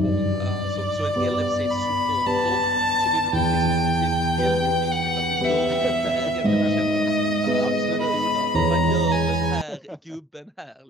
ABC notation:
X:1
M:3/4
L:1/8
Q:1/4=56
K:G
V:1 name="Violin"
d3 b a2 | g3 f e2 | [K:G#m] d3 b a g |]
V:2 name="Grand piano"
G,,2 [B,GB]2 [B,GB]2 | E,,2 [B,GB]2 [B,GB]2 | [K:G#m] G,,2 [B,GB]2 [E,,B,Gc]2 |]